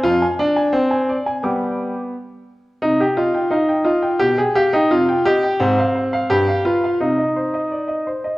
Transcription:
\new Staff \with { instrumentName = "Grand piano" } { \time 2/4 \key c \minor \tempo 4 = 86 << { f,16 aes''16 d''16 aes''16 g''16 aes''16 d''16 aes''16 | <g g'' d'''>4 r4 | c16 g''16 ees''16 g''16 f''16 g''16 ees''16 g''16 | b,16 g''16 f''16 g''16 c16 g''16 ees''16 g''16 |
aes,16 f''16 c''16 f''16 g,16 f''16 b'16 f''16 | c16 ees''16 c''16 ees''16 d''16 ees''16 c''16 ees''16 | } \\ { f'8 d'8 c'4 | b4 r4 | ees'16 g'16 f'8 ees'8 f'8 | g'16 aes'16 g'16 ees'16 f'8 g'8 |
c'4 g'8 f'8 | ees'4. r8 | } >> }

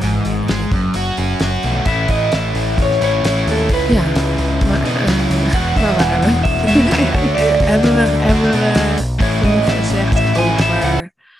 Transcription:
<<
  \new Staff \with { instrumentName = "Clean electric guitar" } { \time 4/4 \key a \lydian \tempo 4 = 131 r1 | e''8 dis''8 e''4 cis''8 cis''4 a'8 | b'2. r4 | fis''8 e''8 fis''4 e''8 e''4 cis''8 |
d''2. r4 | cis''8 dis''8 e''4 e''8 gis''8 e''8 fis''8 | }
  \new Staff \with { instrumentName = "Overdriven electric guitar" } { \time 4/4 \key a \lydian gis,4 gis8 fis,8 fis'8 cis'8 fis'8 a8 | <a, e a cis' e'>2~ <a, e a cis' e'>8 <a, e a cis' e'>8 <a, e a cis' e'>4 | <cis e gis cis' e'>2~ <cis e gis cis' e'>8 <cis e gis cis' e'>8 <cis e gis cis' e'>4 | <e, b, e b e' fis'>2~ <e, b, e b e' fis'>8 <e, b, e b e' fis'>8 <e, b, e b e' fis'>8 <d a d' fis'>8~ |
<d a d' fis'>2 <d a d' fis'>8 <d a d' fis'>4 r8 | <a, e a cis' e'>2~ <a, e a cis' e'>8 <a, e a cis' e'>8 <a, e a cis' e'>4 | }
  \new Staff \with { instrumentName = "Picked electric bass" } { \clef bass \time 4/4 \key a \lydian gis,,8 gis,,8 gis,,8 fis,,8 fis,,8 fis,,8 fis,,8 b,,8 | a,,8 a,,8 a,,8 a,,8 a,,8 a,,8 a,,8 dis,8 | cis,8 cis,8 cis,8 cis,8 cis,8 b,8 cis,8 cis,8 | e,,8 e,,8 e,,8 e,,8 e,,8 e,,8 dis,8 d,8 |
d,8 d,8 d,8 d,8 d,8 b,8 d,8 b,,8 | a,,8 a,,8 a,,8 a,,8 a,,8 a,,8 a,,8 cis,8 | }
  \new DrumStaff \with { instrumentName = "Drums" } \drummode { \time 4/4 hho8 hho8 <hho sn>8 <hho bd>8 hho8 hho8 <hho sn>8 hho8 | <hho bd>8 <hho bd>8 <hho sn>8 hho8 <hho bd>16 sn16 hho8 <hho sn>8 hho8 | <hho bd>8 <hho bd>8 <hho sn>8 hho8 <hho bd>16 sn16 hho8 <hho sn>8 hho8 | <hho bd>8 <hho bd>8 <hho sn>8 hho8 <hho bd>16 sn16 hho8 <hho sn>8 <hho bd>8 |
hho8 <hho bd>8 <hho sn>8 hho8 <hho bd>16 sn16 hho8 <hho sn>8 hho8 | <hho bd>8 <hho bd>8 <hho sn>8 hho8 <hho bd>16 sn16 hho8 <hho sn>8 hho8 | }
>>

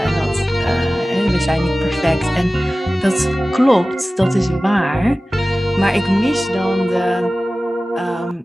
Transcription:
<<
  \new Staff \with { instrumentName = "Lead electric guitar" } { \time 4/4 \key g \minor \tempo 4 = 87 \tuplet 3/2 { g'4 bes'8 } bes'4 bes'4 g'8 fis'8~ | fis'2. r4 | bes'1 | }
  \new Staff \with { instrumentName = "Tonewheel organ" } { \time 4/4 \key g \minor <bes f' a'>8 r16 <bes f' bes'>4~ <bes f' bes'>16 <d' ees' bes'>8 <d' ees' bes'>4~ <d' ees' bes'>16 r16 | <c' fis' eis''>8 r16 <c' fis' eis''>4. r16 <c' fis' eis''>4~ <c' fis' eis''>16 r16 | <bes f' bes'>1 | }
  \new Staff \with { instrumentName = "Fingered electric bass" } { \clef bass \time 4/4 \key g \minor g,,8 g,,8 f,,8 r8 c,4~ c,16 c,16 a,,8 | d,16 r16 fis,16 r16 d,8 r4 c16 c,16 r8 a,,16 r16 | g,,1 | }
>>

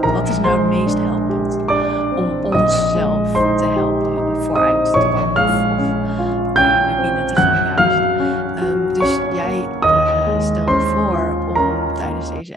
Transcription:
\new Staff \with { instrumentName = "Grand piano" } { \time 3/4 \key bes \dorian \tempo 4 = 73 << { <bes' bes''>8 <c'' c'''>4. <d'' d'''>4 | <ees'' ees'''>4 <c'' c'''>4. <ees'' ees'''>8 | <des'' des'''>8 <f'' f'''>4. <g'' g'''>4 | <ges'' ges'''>8 <f'' f'''>4. <des'' des'''>8 r8 |
<ees'' ees'''>4 <c'' c'''>4 <bes' bes''>4 | } \\ { bes,,8 aes8 d'8 g'8 d'8 c'8 | bes,,8 aes8 ees'8 g'8 ees'8 c'8 | bes,,8 aes8 des'8 f'8 des'8 c'8 | ges,8 ges8 des'8 ges'8 des'8 bes8 |
ees,8 aes8 des'8 f'8 des'8 bes8 | } >> }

